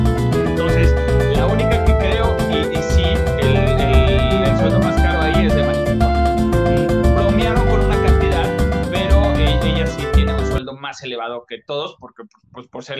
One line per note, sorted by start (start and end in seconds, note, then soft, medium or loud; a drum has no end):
0.00 0.13 B1 medium
0.00 0.29 B2 medium
0.00 0.15 A3 medium
0.00 0.15 D4 medium
0.00 0.15 F4 medium
0.00 0.32 F4 medium
0.00 0.16 A4 medium
0.00 0.16 B4 medium
0.00 0.14 F5 medium
0.05 0.18 A4 medium
0.05 pandeiro medium
0.05 tamborim medium
0.05 shaker medium
0.15 0.28 B1 medium
0.15 0.39 B3 medium
0.15 0.40 D4 medium
0.15 0.40 G#4 medium
0.15 0.30 A4 medium
0.15 0.30 B4 medium
0.15 0.29 F5 medium
0.15 pandeiro medium
0.15 shaker medium
0.15 surdo soft
0.31 0.70 E2 medium
0.31 0.81 E3 medium
0.31 0.43 E4 soft
0.31 0.85 E4 medium
0.31 0.43 G#4 soft
0.31 0.45 G#4 medium
0.31 0.44 B4 soft
0.31 0.43 D5 soft
0.31 pandeiro medium
0.31 tamborim medium
0.31 shaker medium
0.31 surdo medium
0.44 0.66 B3 medium
0.44 0.67 D4 medium
0.44 0.67 G#4 medium
0.44 0.55 G#4 medium
0.44 0.55 B4 medium
0.44 0.55 D5 medium
0.44 pandeiro soft
0.44 tamborim medium
0.44 shaker soft
0.44 surdo soft
0.56 1.31 B4 medium
0.56 muted cavaquinho stroke soft
0.56 pandeiro medium
0.56 shaker medium
0.67 0.80 B1 medium
0.67 1.04 B3 medium
0.67 1.04 D4 medium
0.67 1.04 G#4 medium
0.67 0.95 G#4 medium
0.67 0.94 B4 medium
0.67 0.94 D5 medium
0.67 pandeiro medium
0.67 tamborim medium
0.67 shaker medium
0.83 1.07 D2 medium
0.83 1.32 B2 soft
0.83 1.34 G#4 medium
0.83 pandeiro medium
0.83 shaker medium
0.83 surdo loud
0.96 1.08 G#4 soft
0.96 1.08 B4 medium
0.96 1.08 D5 medium
0.96 pandeiro soft
0.96 tamborim medium
0.96 shaker soft
1.07 1.32 B1 medium
1.07 1.23 B3 medium
1.07 1.24 D4 medium
1.07 1.20 E4 soft
1.07 1.24 G#4 medium
1.07 1.21 G#4 soft
1.07 1.20 B4 soft
1.07 1.19 D5 medium
1.07 pandeiro medium
1.07 tamborim medium
1.20 1.34 G#4 medium
1.20 1.34 B4 medium
1.20 1.33 D5 medium
1.20 pandeiro medium
1.20 tamborim medium
1.20 shaker medium
1.20 surdo soft
1.34 1.68 A1 loud
1.34 1.84 A3 medium
1.34 1.70 E4 medium
1.34 1.70 G4 medium
1.34 1.47 A4 soft
1.34 3.11 A4 loud
1.34 1.70 C5 medium
1.34 1.47 C5 soft
1.34 1.48 C5 medium
1.34 1.48 E5 soft
1.34 1.47 G5 medium
1.34 pandeiro medium
1.34 tamborim medium
1.34 shaker medium
1.34 surdo medium
1.48 1.72 C5 medium
1.48 1.62 D5 medium
1.48 1.71 E5 medium
1.48 1.70 G5 medium
1.48 pandeiro soft
1.48 tamborim medium
1.48 shaker soft
1.59 1.75 E5 medium
1.59 pandeiro medium
1.71 1.84 E2 medium
1.71 1.94 E4 medium
1.71 1.95 G4 medium
1.71 1.95 C5 medium
1.71 1.86 C5 medium
1.71 1.85 E5 medium
1.71 1.87 F5 medium
1.71 1.85 G5 medium
1.71 pandeiro medium
1.71 shaker medium
1.71 surdo soft
1.86 2.20 A1 medium
1.86 2.36 E3 medium
1.86 1.99 A4 soft
1.86 1.99 C5 soft
1.86 1.99 E5 soft
1.86 2.03 E5 loud
1.86 1.98 G5 soft
1.86 pandeiro medium
1.86 tamborim medium
1.86 shaker medium
1.86 surdo loud
1.99 2.22 E4 medium
1.99 2.22 G4 medium
1.99 2.22 C5 medium
1.99 2.23 C5 soft
1.99 2.15 D5 medium
1.99 2.23 E5 medium
1.99 2.21 G5 medium
1.99 pandeiro soft
1.99 tamborim medium
1.99 shaker soft
2.12 2.52 C5 medium
2.12 pandeiro medium
2.12 tamborim medium
2.22 2.35 E2 medium
2.22 2.46 E4 medium
2.22 2.47 G4 medium
2.22 2.47 C5 medium
2.22 2.37 C5 medium
2.22 2.37 E5 medium
2.22 2.36 G5 medium
2.22 pandeiro medium
2.22 shaker medium
2.22 surdo soft
2.37 2.60 E2 medium
2.37 2.88 A3 medium
2.37 2.50 A4 soft
2.37 2.50 C5 soft
2.37 2.51 E5 medium
2.37 2.49 G5 medium
2.37 pandeiro medium
2.37 tamborim medium
2.37 shaker medium
2.37 surdo medium
2.50 2.74 E4 medium
2.50 2.74 G4 medium
2.50 2.66 A4 medium
2.50 2.62 C5 medium
2.50 2.74 C5 medium
2.50 2.62 E5 medium
2.50 2.62 G5 medium
2.50 pandeiro soft
2.50 tamborim medium
2.50 shaker soft
2.50 surdo soft
2.62 3.44 B4 medium
2.62 muted cavaquinho stroke soft
2.62 pandeiro medium
2.62 shaker medium
2.75 2.87 E2 medium
2.75 3.11 E4 medium
2.75 3.11 G4 medium
2.75 3.02 C5 medium
2.75 3.02 E5 medium
2.75 3.01 G5 medium
2.75 pandeiro medium
2.75 tamborim medium
2.75 shaker medium
2.90 3.23 E2 medium
2.90 3.40 E3 medium
2.90 pandeiro medium
2.90 shaker medium
2.90 surdo medium
3.03 3.14 C5 medium
3.03 3.14 E5 medium
3.03 3.15 G5 medium
3.03 pandeiro soft
3.03 tamborim medium
3.03 shaker soft
3.14 3.37 E4 medium
3.14 3.37 G4 medium
3.14 3.27 A4 soft
3.14 3.27 C5 soft
3.14 3.38 C5 medium
3.14 3.26 E5 soft
3.14 3.25 G5 medium
3.14 pandeiro medium
3.14 tamborim medium
3.14 shaker medium
3.14 surdo soft
3.26 3.39 F1 medium
3.26 3.41 C5 medium
3.26 3.40 E5 medium
3.26 3.40 G5 medium
3.26 pandeiro medium
3.26 tamborim medium
3.26 shaker medium
3.26 surdo soft
3.41 3.75 E1 medium
3.41 3.91 E3 medium
3.41 3.66 A#3 soft
3.41 3.54 D4 soft
3.41 3.67 D4 medium
3.41 4.47 G4 loud
3.41 3.67 G4 medium
3.41 3.54 A#4 soft
3.41 3.55 C5 medium
3.41 3.54 E5 soft
3.41 3.53 G5 medium
3.41 pandeiro medium
3.41 tamborim medium
3.41 shaker medium
3.41 surdo medium
3.54 3.79 A#4 medium
3.54 3.68 D5 medium
3.54 3.78 E5 medium
3.54 3.77 G5 medium
3.54 pandeiro soft
3.54 tamborim medium
3.54 shaker soft
3.67 3.78 E5 medium
3.67 pandeiro medium
3.67 shaker medium
3.78 3.91 A#1 medium
3.78 4.02 A#3 medium
3.78 4.02 D4 medium
3.78 4.02 G4 medium
3.78 3.93 A#4 soft
3.78 3.92 E5 medium
3.78 3.95 F5 medium
3.78 3.91 G5 medium
3.78 pandeiro medium
3.78 shaker medium
3.78 surdo soft
3.93 4.27 E1 medium
3.93 4.43 E3 medium
3.93 4.05 D4 soft
3.93 4.06 A#4 medium
3.93 4.07 E5 loud
3.93 4.06 E5 soft
3.93 4.05 G5 medium
3.93 pandeiro medium
3.93 tamborim medium
3.93 shaker medium
3.93 surdo loud
4.07 4.29 A#3 medium
4.07 4.30 D4 medium
4.07 4.30 G4 medium
4.07 4.31 A#4 medium
4.07 4.19 D5 medium
4.07 4.31 E5 medium
4.07 4.29 G5 medium
4.07 pandeiro soft
4.07 tamborim medium
4.07 shaker soft
4.18 4.58 E5 medium
4.18 pandeiro medium
4.18 tamborim medium
4.30 4.43 G#1 medium
4.30 4.54 G3 medium
4.30 4.54 C#4 medium
4.30 4.54 E4 medium
4.30 4.44 A#4 medium
4.30 4.44 E5 medium
4.30 4.44 G5 medium
4.30 pandeiro medium
4.30 shaker medium
4.30 surdo soft
4.45 4.83 A1 loud
4.45 4.95 A2 medium
4.45 5.49 E4 medium
4.45 4.58 G4 soft
4.45 4.58 A4 soft
4.45 4.58 C#5 soft
4.45 4.58 G5 soft
4.45 pandeiro medium
4.45 tamborim medium
4.45 shaker medium
4.45 surdo medium
4.59 4.81 G3 medium
4.59 4.82 C#4 medium
4.59 4.82 E4 medium
4.59 4.70 A4 medium
4.59 4.70 C#5 medium
4.59 4.70 G5 medium
4.59 pandeiro soft
4.59 tamborim medium
4.59 shaker soft
4.59 surdo soft
4.70 4.85 D5 medium
4.70 muted cavaquinho stroke soft
4.70 pandeiro medium
4.82 4.94 E2 medium
4.82 5.19 G3 medium
4.82 5.19 C#4 medium
4.82 5.19 E4 medium
4.82 5.09 A4 medium
4.82 5.09 C#5 medium
4.82 4.99 E5 medium
4.82 5.08 G5 medium
4.82 pandeiro medium
4.82 tamborim medium
4.82 shaker medium
4.97 5.31 E2 medium
4.97 5.47 E3 medium
4.97 5.34 G5 loud
4.97 pandeiro medium
4.97 shaker medium
4.97 surdo medium
5.10 5.22 A4 medium
5.10 5.22 C#5 medium
5.10 5.23 G5 medium
5.10 pandeiro soft
5.10 tamborim medium
5.10 shaker soft
5.22 5.38 G3 medium
5.22 5.38 C#4 medium
5.22 5.39 E4 medium
5.22 5.35 G4 soft
5.22 5.35 A4 soft
5.22 5.34 C#5 soft
5.22 5.33 G5 medium
5.22 pandeiro medium
5.22 tamborim medium
5.34 5.46 C#2 medium
5.34 5.48 A4 medium
5.34 5.48 C#5 medium
5.34 5.40 E5 medium
5.34 5.47 G5 medium
5.34 pandeiro medium
5.34 tamborim medium
5.34 shaker medium
5.34 surdo soft
5.49 5.82 D2 loud
5.49 5.98 D3 medium
5.49 5.84 A3 medium
5.49 5.84 C4 medium
5.49 5.61 D4 soft
5.49 7.57 F4 loud
5.49 5.84 F4 medium
5.49 5.62 A4 soft
5.49 5.62 C5 medium
5.49 5.85 D5 loud
5.49 5.62 F5 soft
5.49 pandeiro medium
5.49 tamborim medium
5.49 shaker medium
5.49 surdo medium
5.63 5.87 A4 medium
5.63 5.86 C5 medium
5.63 5.84 F5 medium
5.63 pandeiro soft
5.63 tamborim medium
5.63 shaker soft
5.74 pandeiro medium
5.86 5.98 A1 medium
5.86 6.09 A3 medium
5.86 6.09 C4 medium
5.86 6.09 F4 medium
5.86 6.00 A4 medium
5.86 6.00 C5 medium
5.86 5.93 D5 medium
5.86 5.99 F5 medium
5.86 pandeiro medium
5.86 shaker medium
5.86 surdo soft
6.01 6.34 D2 medium
6.01 6.50 A2 medium
6.01 6.13 D4 soft
6.01 6.13 A4 soft
6.01 6.14 C5 medium
6.01 6.37 F5 loud
6.01 6.13 F5 medium
6.01 pandeiro medium
6.01 tamborim medium
6.01 shaker medium
6.01 surdo medium
6.15 6.36 A3 medium
6.15 6.36 C4 medium
6.15 6.36 F4 medium
6.15 6.38 A4 soft
6.15 6.37 C5 medium
6.15 6.36 F5 medium
6.15 pandeiro soft
6.15 tamborim medium
6.15 shaker soft
6.25 pandeiro medium
6.25 tamborim medium
6.37 6.50 A1 medium
6.37 6.61 A3 medium
6.37 6.61 C4 medium
6.37 6.61 F4 medium
6.37 6.51 A4 medium
6.37 6.51 C5 medium
6.37 6.50 F5 medium
6.37 pandeiro medium
6.37 shaker medium
6.37 surdo soft
6.52 6.74 A1 loud
6.52 7.02 D3 medium
6.52 6.64 D4 soft
6.52 6.64 A4 soft
6.52 6.88 C5 medium
6.52 6.65 C5 soft
6.52 6.64 F5 soft
6.52 pandeiro medium
6.52 tamborim medium
6.52 shaker medium
6.52 surdo medium
6.66 6.88 A3 medium
6.66 6.88 C4 medium
6.66 6.88 F4 medium
6.66 6.76 A4 medium
6.66 6.76 C5 medium
6.66 6.77 F5 medium
6.66 pandeiro soft
6.66 tamborim medium
6.66 shaker soft
6.66 surdo soft
6.77 muted cavaquinho stroke soft
6.77 pandeiro medium
6.88 7.01 A1 medium
6.88 7.25 A3 medium
6.88 7.25 C4 medium
6.88 7.25 F4 medium
6.88 7.16 A4 medium
6.88 7.02 C5 medium
6.88 7.15 C5 medium
6.88 7.15 F5 medium
6.88 pandeiro medium
6.88 tamborim medium
6.88 shaker medium
7.03 7.37 A1 loud
7.03 7.40 D5 medium
7.03 pandeiro medium
7.03 shaker medium
7.03 surdo medium
7.16 7.27 A4 medium
7.16 7.28 C5 medium
7.16 7.29 F5 medium
7.16 pandeiro soft
7.16 tamborim medium
7.16 shaker soft
7.28 7.45 A3 medium
7.28 7.45 C4 medium
7.28 7.41 D4 soft
7.28 7.45 F4 medium
7.28 7.40 A4 medium
7.28 7.39 C5 medium
7.28 7.38 F5 medium
7.28 pandeiro medium
7.28 tamborim medium
7.28 surdo soft
7.39 7.53 G#1 medium
7.39 7.54 A4 soft
7.39 7.90 B4 medium
7.39 7.54 C5 medium
7.39 7.53 F5 medium
7.39 pandeiro medium
7.39 tamborim medium
7.39 shaker medium
7.39 surdo soft
7.54 7.89 G1 loud
7.54 8.05 G2 medium
7.54 7.80 F3 medium
7.54 7.80 B3 soft
7.54 7.67 D4 soft
7.54 7.80 D4 medium
7.54 7.67 G4 medium
7.54 8.84 G4 medium
7.54 7.67 B4 medium
7.54 7.66 F5 medium
7.54 pandeiro medium
7.54 tamborim medium
7.54 shaker medium
7.54 surdo medium
7.67 7.91 G4 medium
7.67 7.91 B4 medium
7.67 7.90 F5 medium
7.67 pandeiro soft
7.67 tamborim medium
7.67 shaker soft
7.81 pandeiro medium
7.91 8.05 D2 medium
7.91 8.15 F3 medium
7.91 8.15 B3 medium
7.91 8.16 D4 medium
7.91 8.05 G4 medium
7.91 8.34 A4 medium
7.91 8.05 B4 medium
7.91 8.05 F5 medium
7.91 pandeiro medium
7.91 shaker medium
7.91 surdo soft
8.06 8.41 G1 medium
8.06 8.57 D3 medium
8.06 8.19 D4 soft
8.06 8.19 G4 soft
8.06 8.20 B4 soft
8.06 8.19 F5 soft
8.06 pandeiro medium
8.06 tamborim medium
8.06 shaker medium
8.06 surdo loud
8.20 8.43 F3 medium
8.20 8.43 B3 medium
8.20 8.43 D4 medium
8.20 8.44 G4 soft
8.20 8.43 B4 medium
8.20 8.42 F5 medium
8.20 pandeiro soft
8.20 tamborim medium
8.20 shaker soft
8.32 8.43 B4 medium
8.32 pandeiro medium
8.32 tamborim medium
8.32 shaker medium
8.43 8.56 D2 medium
8.43 8.67 F3 medium
8.43 8.67 B3 medium
8.43 8.67 D4 medium
8.43 8.58 G4 medium
8.43 8.81 B4 medium
8.43 8.57 B4 medium
8.43 8.57 F5 medium
8.43 pandeiro medium
8.43 shaker medium
8.43 surdo soft
8.58 8.81 D2 loud
8.58 9.08 G2 medium
8.58 8.71 D4 soft
8.58 8.71 G4 soft
8.58 8.71 B4 medium
8.58 8.70 F5 medium
8.58 pandeiro medium
8.58 tamborim medium
8.58 shaker medium
8.58 surdo medium
8.72 8.94 F3 medium
8.72 8.94 B3 medium
8.72 8.95 D4 medium
8.72 8.82 G4 medium
8.72 8.82 B4 medium
8.72 8.83 F5 medium
8.72 pandeiro soft
8.72 tamborim medium
8.72 shaker soft
8.72 surdo soft
8.83 8.98 C5 medium
8.83 muted cavaquinho stroke soft
8.83 pandeiro medium
8.95 9.08 D2 medium
8.95 9.31 F3 medium
8.95 9.32 B3 soft
8.95 9.32 D4 medium
8.95 9.22 G4 medium
8.95 9.22 B4 medium
8.95 9.49 D5 medium
8.95 9.21 F5 medium
8.95 pandeiro medium
8.95 tamborim medium
8.95 shaker medium
9.10 9.34 A1 medium
9.10 9.60 D3 soft
9.10 9.59 D4 medium
9.10 pandeiro medium
9.10 shaker medium
9.10 surdo loud
9.24 9.36 G4 soft
9.24 9.36 B4 medium
9.24 9.36 F5 medium
9.24 pandeiro soft
9.24 tamborim medium
9.24 shaker soft
9.35 9.59 B1 medium
9.35 9.51 F3 medium
9.35 9.52 B3 soft
9.35 9.48 D4 soft
9.35 9.52 D4 medium
9.35 9.48 G4 soft
9.35 9.47 B4 medium
9.35 9.45 F5 medium
9.35 pandeiro medium
9.35 tamborim medium
9.35 surdo soft
9.47 9.60 G4 medium
9.47 9.61 B4 medium
9.47 9.75 C5 medium
9.47 9.60 F5 medium
9.47 pandeiro medium
9.47 tamborim medium
9.47 shaker medium
9.47 surdo soft
9.61 9.85 C2 medium
9.61 10.12 C3 soft
9.61 9.96 E3 medium
9.61 9.96 B3 soft
9.61 9.96 D4 medium
9.61 9.86 G4 medium
9.61 9.88 B4 medium
9.61 9.87 C5 medium
9.61 9.88 E5 medium
9.61 pandeiro medium
9.61 tamborim medium
9.61 shaker medium
9.61 surdo medium
9.75 9.89 B4 medium
9.75 pandeiro soft
9.75 tamborim medium
9.75 shaker soft
9.86 9.98 G4 soft
9.86 9.99 B4 medium
9.86 9.99 C5 soft
9.86 10.00 E5 medium
9.86 pandeiro medium
9.98 10.09 G4 medium
9.98 10.41 A4 medium
9.98 10.10 B4 medium
9.98 10.10 C5 medium
9.98 10.10 E5 medium
9.98 pandeiro medium
9.98 shaker medium
9.98 surdo soft
10.13 10.36 G2 medium
10.13 10.58 G2 medium
10.13 10.30 E3 medium
10.13 10.30 B3 medium
10.13 10.30 D4 medium
10.13 pandeiro medium
10.13 tamborim medium
10.13 shaker medium
10.13 surdo loud
10.27 10.39 B4 soft
10.27 10.38 C5 soft
10.27 10.39 E5 soft
10.27 pandeiro soft
10.27 tamborim medium
10.27 shaker soft
10.38 10.58 E3 medium
10.38 10.58 B3 medium
10.38 10.58 D4 medium
10.38 10.51 G4 soft
10.38 10.58 G4 medium
10.38 10.51 B4 medium
10.38 10.52 C5 soft
10.38 10.49 E5 medium
10.38 pandeiro medium
10.38 tamborim medium
10.50 10.58 C2 medium
10.50 10.58 B4 soft
10.50 10.58 C5 soft
10.50 10.58 E5 soft
10.50 pandeiro medium
10.50 shaker medium
10.50 surdo soft